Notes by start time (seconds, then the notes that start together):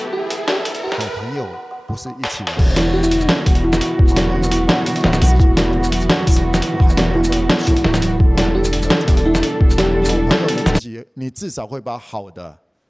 Already playing: E1 D3 B3 E4 A4 B4, riser
0.13 E3 G4
0.31 D3, closed hi-hat
0.48 E3 G4, snare
0.65 E1 D3, closed hi-hat
0.75 closed hi-hat
0.83 E3 G4
0.92 snare
1.01 D3, closed hi-hat
1.19 E3
1.36 E3
1.53 E3
1.71 E3
1.88 E3
2.06 E3
2.24 E3, snare
2.41 E3
2.47 snare
2.58 E1 E3 B3 F#4, kick, crash
2.76 E4, snare, closed hi-hat
2.94 E3 G4
3.03 E4, shaker
3.11 D3, closed hi-hat
3.20 shaker
3.29 E3, snare
3.46 E1 B3, kick, closed hi-hat
3.55 closed hi-hat
3.64 E4
3.73 snare, shaker
3.81 B2, closed hi-hat
3.99 E1 B3, kick
4.08 shaker
4.16 F#3, snare, closed hi-hat
4.34 E3
4.43 shaker
4.51 E4, closed hi-hat
4.69 E3, snare
4.86 D3, closed hi-hat
4.96 closed hi-hat
5.04 D1 E3, snare
5.13 snare, shaker
5.21 B1 B3, closed hi-hat
5.39 E1 E4, kick
5.57 B2, snare, closed hi-hat
5.75 B3
5.83 shaker
5.92 F#3, closed hi-hat
6.01 shaker
6.09 E3, snare
6.27 E1 E4, kick, closed hi-hat
6.36 closed hi-hat
6.45 E3
6.54 snare, shaker
6.62 D3, closed hi-hat
6.80 E1 E3, kick
6.89 shaker
6.97 B3, snare, closed hi-hat
7.15 E4
7.24 shaker
7.32 B2, closed hi-hat
7.50 B3, snare
7.67 E4, kick, closed hi-hat
7.77 closed hi-hat
7.85 D1 E4, snare
7.94 snare, shaker
8.02 F#3, closed hi-hat
8.20 E1 E3 G3 D4 A4, kick
8.38 E4, snare, closed hi-hat
8.55 E3 G4
8.65 shaker
8.73 D3, closed hi-hat
8.82 shaker
8.90 E3, snare
9.08 E1 B3, kick, closed hi-hat
9.17 closed hi-hat
9.25 E4
9.35 snare, shaker
9.43 B2, closed hi-hat
9.61 E1 B3, kick
9.70 shaker
9.78 F#3 G4, snare, closed hi-hat
9.96 E3
10.05 shaker
10.09 closed hi-hat
10.13 E4
10.31 E3, snare
10.48 D3, closed hi-hat
10.58 closed hi-hat
10.66 D1 E3, snare
10.75 snare, shaker